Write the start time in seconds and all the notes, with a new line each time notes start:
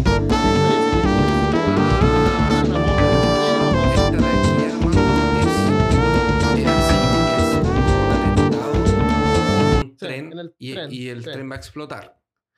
0.05 G1 A#2 D3 A#3 D4 E4 A4 A#4, kick, ride bell, high conga, low conga
0.19 D4 E4, muted clean electric guitar stroke
0.29 A2 D3 A#3 D4 E4 A4, kick, snare, ride bell, high conga
0.43 G2, kick, snare
0.53 D3 A#3 D4 E4 G4, ride bell, high conga
0.67 D4 E4 A4, snare, high conga
0.79 A#3 D4 E4 A4, open hi-hat
0.92 E3, kick, ride bell
1.01 G2 A#2 A#3 D4 E4, kick, snare, ride bell, high conga
1.05 G4 A4
1.16 D2 D3 D4 E4 A4, high conga
1.28 A#3 D4 E4, muted clean electric guitar stroke, snare, ride bell, high conga
1.42 D2, snare
1.51 E2 G2 E3 A#3 D4 E4 A4, ride bell, high conga
1.66 G2 D4 E4 A4
1.74 G2 A#2 D3 A#3 D4 G4 A4, snare, ride bell, low conga
1.90 A#1, kick, ride bell
1.99 A#1 A2 C3 D3 A#3 D4 E4 A4, kick, snare, ride bell, high conga, low conga
2.14 D3 D4 E4 A4
2.25 A#3 D4 E4 A4, kick, snare, ride bell, high conga
2.38 D2, kick, snare, ride bell
2.48 A2 D3 A#3 D4 E4 A4, ride bell, high conga
2.63 D4 E4 A4, snare, high conga
2.74 D3 E3 G3 D4 E4 A4 D5, muted clean electric guitar stroke, open hi-hat
2.87 kick, snare, ride bell
2.98 G2 D3 A#3 D4 E4 A4, kick, ride bell, high conga
3.12 A#1 C3 D4 E4 A4
3.23 E3 A#3 D4 E4 A4, ride bell, high conga
3.35 ride bell
3.46 A#3 D4 E4 A4, ride bell, high conga
3.60 D3 D4 E4 A4, muted fingered electric bass stroke
3.71 E1 C3 E3 A#3 D4 E4 A4 C5, open hi-hat, low conga
3.84 C3, kick, snare
3.95 G1 D3 G3 A#3 D4 E4 A4 D5, kick, snare, ride bell, high conga, low conga, shekere
4.08 D4 E4 A4
4.18 C3 E3 A#3 D4 E4, kick, snare, ride bell, high conga, shekere
4.23 C5
4.33 G2, kick, snare
4.44 D3 A#3 D4 E4 A4, ride bell, high conga, shekere
4.57 D4 E4 A4, snare
4.67 A#3 D4 E4 A4, snare, open hi-hat, shekere
4.80 E3, kick, ride bell, low conga
4.92 G2 A#2 D3 A#3 D4 E4 G4, kick, snare, ride bell, shekere
4.97 A#4
5.05 D2 D4 E4 A4, high conga
5.09 D3
5.15 A#3 D4 E4 A4, snare, ride bell, high conga, shekere
5.32 D2
5.42 G2 A#2 E3 A#3 D4 E4 G4 A4, muted fingered electric bass stroke, ride bell, high conga, shekere
5.54 G2 E4 A4, muted clean electric guitar stroke, snare
5.63 A#3 D4 E4 A4, ride bell, low conga, shekere
5.67 A2 C3 D3 A4
5.80 A#1, kick, ride bell
5.90 A#1 A#2 C3 A#3 D4 E4 A4 A#4, kick, snare, ride bell, high conga, low conga, shekere
5.94 D3
6.02 D4 E4 A4
6.06 D3
6.14 A#3 D4 E4 A4, kick, snare, ride bell, high conga, shekere
6.29 D2, kick, snare, ride bell
6.38 A#3 D4 E4 A4, ride bell, high conga, shekere
6.42 A#2 D3 A#4
6.52 D4 A4, snare, high conga
6.63 E3 A#3 D4 E4 A4, open hi-hat, high conga, shekere
6.67 G3 E5
6.76 kick, ride bell, low conga
6.88 G2 D3 A#3 D4 E4 C5, kick, ride bell, high conga, shekere
7.02 A#1 C3 D4 E4 A4, high conga
7.13 E3 A#3 D4 E4 A4, snare, ride bell, high conga, shekere
7.27 ride bell
7.37 A#3 D4 E4 A#4, ride bell, high conga, shekere
7.53 D3 D4 E4 A4, muted fingered electric bass stroke, snare
7.62 E1 G2 A#3 D4 E4 G4 A4, snare, open hi-hat, low conga, shekere
7.66 A#2
7.76 C3, kick
7.86 G1 A#3 D4 E4 C5, kick, snare, ride bell, high conga, low conga, shekere
8.01 D4 A4
8.10 A#3 D4 E4 A4, kick, snare, ride bell, high conga, shekere
8.25 G2, kick
8.35 G2 A#2 D3 A#3 D4 E4 G4 A4, ride bell, high conga, shekere
8.49 D4 E4 A4, snare, high conga
8.61 A2 D3 D4 E4 A4, open hi-hat, shekere
8.73 E3, kick, snare, ride bell, low conga
8.85 G2 A#3 D4 E4 A#4, kick, snare, ride bell, high conga, shekere
8.97 D2 D3 D4 E4 A4, high conga
9.09 A#3 D4 E4 A4, ride bell, high conga, shekere
9.24 D2, snare
9.33 E3 A#3 D4 E4 C5, muted fingered electric bass stroke, ride bell, high conga, shekere
9.47 G2 D4 E4 A4
9.57 D3 A#3 D4 E4 A4, ride bell, low conga, shekere
9.72 A#1, kick, snare, ride bell